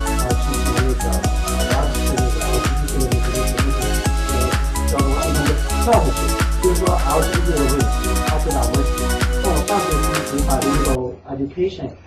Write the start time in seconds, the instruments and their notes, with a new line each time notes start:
Already playing: analog synth pad A3 C#4 E4
0.06 sub bass A1, supersaw synth C#4 E4 A4 C#5 E5, fm electric piano A5, analog synth lead E6, open hi-hat
0.19 closed hi-hat, shaker
0.29 analog synth pad F#3 B3 D#4, supersaw synth B3 D#4 F#4 B4 D#5, fm electric piano F#5, analog synth lead D#6, kick, closed hi-hat, ride, shaker
0.42 closed hi-hat, shaker
0.54 sub bass B1, open hi-hat
0.66 supersaw synth B3 D#4 F#4 B4 D#5, analog synth lead D#6, closed hi-hat, shaker
0.77 kick, clap, closed hi-hat, ride, shaker
0.89 closed hi-hat, shaker
1.00 sub bass B1, fm electric piano G#5, open hi-hat
1.13 closed hi-hat, shaker
1.23 supersaw synth B3 D#4 F#4 B4 D#5, fm electric piano F#5, analog synth lead D#6, kick, closed hi-hat, ride, shaker
1.36 sub bass B1, closed hi-hat, shaker
1.46 sub bass B1, fm electric piano E5, open hi-hat
1.60 supersaw synth B3 D#4 F#4 B4 F#5, analog synth lead F#6, closed hi-hat, shaker
1.70 fm electric piano D#5, kick, clap, closed hi-hat, ride, shaker
1.83 closed hi-hat, shaker
1.95 sub bass B1, supersaw synth B3 D#4 F#4 B4 D#5, analog synth lead D#6, open hi-hat
2.06 fm electric piano G#5, closed hi-hat, shaker
2.17 analog synth pad G#3 C4 F#4, supersaw synth D#4 F#4 G#4 C5 D#5, fm electric piano F#5, analog synth lead D#6, kick, closed hi-hat, ride, shaker
2.30 closed hi-hat, shaker
2.41 sub bass G#1, open hi-hat
2.53 supersaw synth D#4 F#4 G#4 C5 D#5, analog synth lead D#6, closed hi-hat, shaker
2.64 fm electric piano F#5, kick, clap, closed hi-hat, ride, shaker
2.77 closed hi-hat, shaker
2.88 sub bass G#1, open hi-hat
3.00 closed hi-hat, shaker
3.12 supersaw synth D#4 F#4 G#4 C5 D#5, analog synth lead D#6, kick, closed hi-hat, ride, shaker
3.24 sub bass G#1, clap, closed hi-hat, shaker
3.34 sub bass G#1, fm electric piano D#5, open hi-hat
3.47 closed hi-hat, shaker
3.59 supersaw synth D#4 F#4 G#4 C5 D#5, analog synth lead D#6, kick, clap, closed hi-hat, ride, shaker
3.70 closed hi-hat, shaker
3.81 sub bass G#1, supersaw synth D#4 F#4 G#4 C5 F#5, fm electric piano F#5, analog synth lead F#6, open hi-hat
3.94 closed hi-hat, shaker
4.04 analog synth pad C#3 C#4 E4 G#4, supersaw synth C#4 E4 G#4 C#5 E5, fm electric piano G#5, analog synth lead E6, kick, closed hi-hat, ride, shaker
4.17 closed hi-hat, shaker
4.29 sub bass C#2, open hi-hat
4.41 supersaw synth C#4 E4 G#4 C#5 E5, analog synth lead E6, closed hi-hat, shaker
4.52 kick, clap, closed hi-hat, ride, shaker
4.64 closed hi-hat, shaker
4.75 sub bass C#2, fm electric piano B5, open hi-hat
4.88 closed hi-hat, shaker
4.98 supersaw synth C#4 E4 G#4 C#5 E5, fm electric piano C#6, analog synth lead E6, kick, closed hi-hat, ride, shaker
5.11 sub bass C#2, closed hi-hat, shaker
5.21 sub bass C#2, fm electric piano E5, open hi-hat
5.34 supersaw synth C#4 E4 G#4 C#5 F#5, analog synth lead F#6, closed hi-hat, shaker
5.46 kick, clap, closed hi-hat, ride, shaker
5.58 closed hi-hat, shaker
5.68 sub bass C#2, supersaw synth C#4 E4 G#4 C#5 E5, fm electric piano G#5, analog synth lead E6, open hi-hat
5.82 closed hi-hat, shaker
5.92 analog synth pad A3 C#4 E4, supersaw synth C#4 E4 A4 C#5 E5, fm electric piano A5, analog synth lead E6, kick, closed hi-hat, ride, shaker
6.05 closed hi-hat, shaker
6.17 sub bass A1, open hi-hat
6.28 supersaw synth C#4 E4 A4 C#5 E5, analog synth lead E6, closed hi-hat, shaker
6.40 kick, clap, closed hi-hat, ride, shaker
6.52 closed hi-hat, shaker
6.62 sub bass A1, fm electric piano B5, open hi-hat
6.75 closed hi-hat, shaker
6.85 supersaw synth C#4 E4 A4 C#5 E5, fm electric piano C#6, analog synth lead E6, kick, closed hi-hat, ride, shaker
6.99 sub bass A1, clap, closed hi-hat, shaker
7.09 sub bass A1, fm electric piano C#5, open hi-hat
7.22 supersaw synth C#4 E4 A4 C#5 F#5, analog synth lead F#6, closed hi-hat, shaker
7.34 kick, clap, closed hi-hat, ride, shaker
7.45 closed hi-hat, shaker
7.56 sub bass A1, supersaw synth C#4 E4 A4 C#5 E5, fm electric piano E5, analog synth lead E6, open hi-hat
7.69 closed hi-hat, shaker
7.79 analog synth pad F#3 B3 D#4, supersaw synth B3 D#4 F#4 B4 D#5, fm electric piano F#5, analog synth lead D#6, kick, closed hi-hat, ride, shaker
7.92 closed hi-hat, shaker
8.04 sub bass B1, open hi-hat
8.16 supersaw synth B3 D#4 F#4 B4 D#5, analog synth lead D#6, closed hi-hat, shaker
8.27 kick, clap, closed hi-hat, ride, shaker
8.39 closed hi-hat, shaker
8.49 sub bass B1, fm electric piano G#5, open hi-hat
8.61 fm electric piano D#5, closed hi-hat, shaker
8.73 supersaw synth B3 D#4 F#4 B4 D#5, fm electric piano B4, analog synth lead D#6, kick, closed hi-hat, ride, shaker
8.86 sub bass B1, closed hi-hat, shaker
8.98 sub bass B1, open hi-hat
9.09 supersaw synth B3 D#4 F#4 B4 F#5, analog synth lead F#6, closed hi-hat, shaker
9.21 kick, clap, closed hi-hat, ride, shaker
9.33 closed hi-hat, shaker
9.43 sub bass B1, supersaw synth B3 D#4 F#4 B4 D#5, fm electric piano C5, analog synth lead D#6, open hi-hat
9.56 closed hi-hat, shaker
9.68 analog synth pad G#3 C4, supersaw synth D#4 F#4 G#4 C5 D#5, analog synth lead D#6, closed hi-hat, ride, shaker
9.80 closed hi-hat, shaker
9.91 sub bass G#1, open hi-hat
10.03 supersaw synth D#4 F#4 G#4 C5 D#5, analog synth lead D#6, closed hi-hat, shaker
10.15 clap, closed hi-hat, ride, shaker
10.27 closed hi-hat, shaker
10.38 sub bass G#1, open hi-hat
10.50 closed hi-hat, shaker
10.62 supersaw synth D#4 F#4 G#4 C5 D#5, analog synth lead D#6, closed hi-hat, ride, shaker
10.74 sub bass F#1, clap, closed hi-hat, shaker
10.85 sub bass G#1, open hi-hat